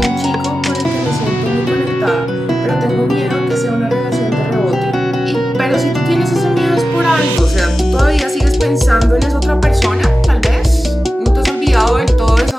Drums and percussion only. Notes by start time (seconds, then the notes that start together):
0.03 clap, closed hi-hat
0.24 closed hi-hat
0.34 cross-stick
0.44 closed hi-hat
0.65 clap, closed hi-hat, open hi-hat
0.70 closed hi-hat
0.75 closed hi-hat
0.80 closed hi-hat
7.38 kick, closed hi-hat, crash
7.58 closed hi-hat
7.79 closed hi-hat
7.99 kick, closed hi-hat
8.20 clap, closed hi-hat
8.40 kick, closed hi-hat
8.47 closed hi-hat
8.54 closed hi-hat
8.61 closed hi-hat
8.81 kick, closed hi-hat
9.01 kick, closed hi-hat
9.22 closed hi-hat
9.42 closed hi-hat
9.63 kick, closed hi-hat
9.83 clap, closed hi-hat
10.04 kick, closed hi-hat
10.24 kick, closed hi-hat
10.44 kick, clap, closed hi-hat
10.65 kick, closed hi-hat
10.85 closed hi-hat
11.06 closed hi-hat
11.26 kick, closed hi-hat
11.46 clap, closed hi-hat
11.67 kick, closed hi-hat
11.74 closed hi-hat
11.80 closed hi-hat
11.87 closed hi-hat
12.07 kick, closed hi-hat
12.28 kick, closed hi-hat
12.38 clap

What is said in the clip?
un chico con el que me siento muy conectada, pero tengo miedo que sea una relación de rebote. Y, pero si tú tienes ese miedo es por algo, o sea, tú todavía sigues pensando en esa otra persona, tal vez, no te has olvidado del todo de esa